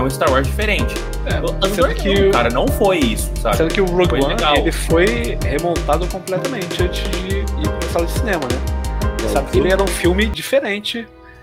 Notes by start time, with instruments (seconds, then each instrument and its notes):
Already playing: grand piano G#3 D#4 G4 A#4 C5
0.10 closed hi-hat
0.27 808-style bass C2, snare, closed hi-hat
0.44 808-style bass C2, closed hi-hat
0.62 808-style bass G#1, closed hi-hat
0.77 grand piano G#3 D#4 G4 A#4 C5, kick, closed hi-hat
0.96 808-style bass D#1, snare, closed hi-hat
1.13 808-style bass G#1, closed hi-hat
1.29 808-style bass D#1, grand piano D#3 D#4 F4 G4 D5, kick, closed hi-hat
1.48 closed hi-hat
1.65 snare, closed hi-hat
1.82 808-style bass G1, closed hi-hat
1.99 closed hi-hat
2.14 grand piano D#3 D#4 F4 G4 D5, kick, closed hi-hat
2.33 snare, closed hi-hat
2.42 kick
2.50 808-style bass D#1, closed hi-hat
2.66 grand piano D#3 D#4 F4 G4 D5, kick, closed hi-hat
2.85 closed hi-hat
3.02 808-style bass G1, snare, closed hi-hat
3.19 808-style bass G1, closed hi-hat
3.36 808-style bass D#1, closed hi-hat
3.51 grand piano D#3 D#4 F4 G4 D5, kick, closed hi-hat
3.70 snare, closed hi-hat
3.87 closed hi-hat
4.03 808-style bass D#1, grand piano D#3 D#4 F4 G4 D5, kick, closed hi-hat
4.21 closed hi-hat
4.39 snare, closed hi-hat
4.56 808-style bass G1, closed hi-hat
4.73 closed hi-hat
4.88 grand piano D#3 D#4 F4 G4 D5, kick, closed hi-hat
5.07 snare, closed hi-hat
5.17 kick
5.24 808-style bass D#1, closed hi-hat
5.40 grand piano D#3 D#4 F4 G4 D5, kick, closed hi-hat
5.59 closed hi-hat
5.76 808-style bass G1, snare, closed hi-hat
5.93 808-style bass G1, closed hi-hat
6.02 snare
6.10 closed hi-hat
6.27 closed hi-hat
6.35 grand piano D#3 D#4 F4 G4 C5
6.45 snare, closed hi-hat
6.62 snare, closed hi-hat
6.71 snare
6.77 808-style bass G#1, grand piano G#3 D#4 G4 A#4 C5, analog synth pad G#3 C4 G4 A#4, kick, closed hi-hat
6.96 closed hi-hat
7.05 snare
7.13 snare, closed hi-hat
7.30 808-style bass C2, closed hi-hat
7.48 closed hi-hat
7.63 grand piano G#3 D#4 G4 A#4 C5, kick, closed hi-hat
7.82 snare, closed hi-hat
7.91 kick
7.99 808-style bass G#1, closed hi-hat
8.14 grand piano G#3 D#4 G4 A#4 C5, kick, closed hi-hat
8.33 closed hi-hat
8.42 snare
8.50 808-style bass C2, snare, closed hi-hat
8.67 808-style bass C2, closed hi-hat
8.84 808-style bass G#1, closed hi-hat
9.00 grand piano G#3 D#4 G4 A#4 C5, kick, closed hi-hat
9.19 snare, closed hi-hat
9.36 closed hi-hat
9.51 808-style bass G#1, grand piano G#3 D#4 G4 A#4 C5, kick, closed hi-hat
9.70 closed hi-hat
9.79 snare
9.87 snare, closed hi-hat
10.04 808-style bass C2, closed hi-hat
10.22 closed hi-hat